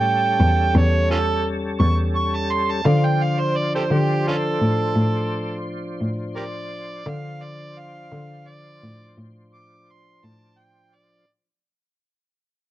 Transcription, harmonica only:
Already playing: G5
0.77 C#5
1.11 C#4 F4 A4
1.80 C#6
2.16 C#6
2.35 A5
2.52 C6
2.71 A5
2.87 F5
3.05 G5
3.23 F5
3.40 C5
3.56 D5
3.75 G4 A4 C5
3.93 G4
4.28 C#4 F4 A4
6.36 G4 A#4 D5
7.08 F5
7.43 D5
7.78 F5
8.47 D5
9.54 D6
9.91 C6
10.25 A5
10.58 G5
10.95 D5

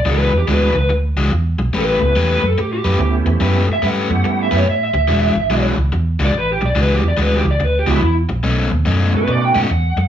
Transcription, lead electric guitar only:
0.11 B4
0.38 G4
0.52 B4
0.79 B4
1.78 B4
2.34 B4
2.46 A4
2.60 G4
2.73 G4
3.73 E5
3.87 F#5
4.43 E5
4.57 C#5
4.70 E5
4.84 E5
6.25 D5
6.38 B4
6.53 G4
6.65 D5
6.81 B4
6.94 G4
7.08 D5
7.22 B4
7.37 G4
7.51 D5
7.64 B4
7.79 G4
7.93 E4
9.17 B4
9.31 D5
9.45 G5
9.59 F#5

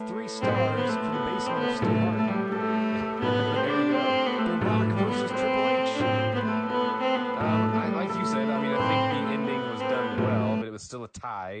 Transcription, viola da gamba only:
Already playing: A3
0.41 C4
0.49 B3
0.54 C4
0.76 B3
0.89 A3
1.12 B3
1.46 C4
1.58 B3
1.80 A3
2.16 A3
2.27 G3
2.51 A3
3.21 B3
3.56 C4
3.67 D4
3.92 C4
4.26 B3
4.38 A3
4.61 A3
4.96 G3
5.09 B3
5.31 C4
5.94 D4
6.01 C4
6.34 B3
6.45 A3
6.66 B3
7.00 C4
7.15 B3
7.37 A3
7.71 A3
7.83 G3
8.07 A3
8.77 C4
9.10 B3
9.21 A3
9.44 B3
9.80 C4
9.92 B3
10.14 A3

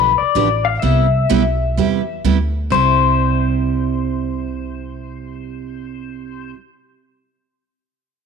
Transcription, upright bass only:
Already playing: B1
0.21 muted upright bass stroke
0.35 A1
0.83 C2
1.31 B1
1.77 E2
2.24 D2
2.72 C2

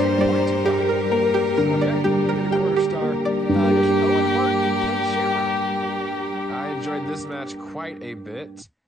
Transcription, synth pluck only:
0.00 D5
0.21 D5
0.66 G4
0.89 A#4
1.12 A#4
1.34 G4
1.58 A#4
1.81 D5
2.04 G4
2.29 A#4
2.52 G5
2.76 G4
3.25 D5

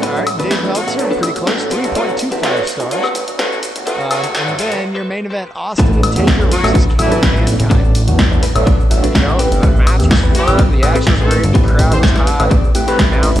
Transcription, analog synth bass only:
0.03 A1
0.40 E2
0.75 A1
0.88 A1
1.23 A1
1.36 A1
1.47 A1
1.84 G1
1.95 A1
2.31 E2
2.79 A1
3.15 A1
3.28 A1
3.39 A1
3.76 G1
3.88 A1
4.24 E2
4.59 A1
4.72 A1
5.79 A1
6.16 E2
6.64 A1
6.99 A1
7.12 A1
7.23 A1
7.60 A1
7.71 A1
8.08 E2
8.43 A1
8.56 A1
8.91 A1
9.04 A1
9.15 A1
9.52 G1
9.63 A1
10.00 E2
10.48 A1
10.83 A1
10.96 A1
11.07 A1
11.44 G1
11.55 A1
11.92 E2
12.27 A1
12.40 A1
13.23 A1
13.36 G1

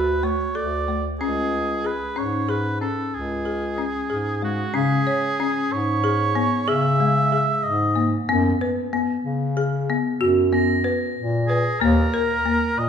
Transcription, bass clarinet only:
Already playing: D2
0.56 D2
1.20 C#2
2.16 G#2
3.14 C#2
4.10 G#2
4.75 C#3
5.71 G#2
6.68 C#3
7.63 G#2
8.28 F#2
9.24 C#3
10.20 F#2
11.17 A#2
11.81 D#2
12.78 A#2

